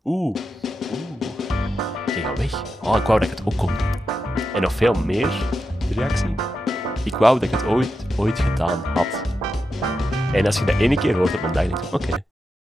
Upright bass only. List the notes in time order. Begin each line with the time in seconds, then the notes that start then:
1.50 G1
1.96 muted upright bass stroke
2.24 muted upright bass stroke
2.37 A#1
2.64 muted upright bass stroke
2.82 B1
3.11 B1
3.39 G1
3.51 G1
3.68 F1
3.79 G1
4.25 B1
4.55 muted upright bass stroke
4.66 D2
4.95 D2
5.23 G2
5.70 F2
5.81 G1
5.98 F1
6.10 G1
6.56 muted upright bass stroke
6.85 muted upright bass stroke
6.96 A#1
7.24 muted upright bass stroke
7.41 B1
7.71 B1
7.99 G1
8.11 A1
8.27 B1
8.39 C2
8.85 D2
9.14 muted upright bass stroke
9.25 G1
9.70 G1
9.82 D2
9.99 C2
10.11 C3
10.27 C2
10.56 F1
10.68 G1
11.14 muted upright bass stroke
11.42 muted upright bass stroke
11.54 A#1
11.82 muted upright bass stroke
11.99 B1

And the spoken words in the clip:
Oeh, oeh, je gaat weg. Oh, ik wou dat ik het ook kon. En nog veel meer, de reactie. Ik wou dat ik het ooit, ooit gedaan had. En als je dat ene keer hoort op mijn dag, denk je, oké.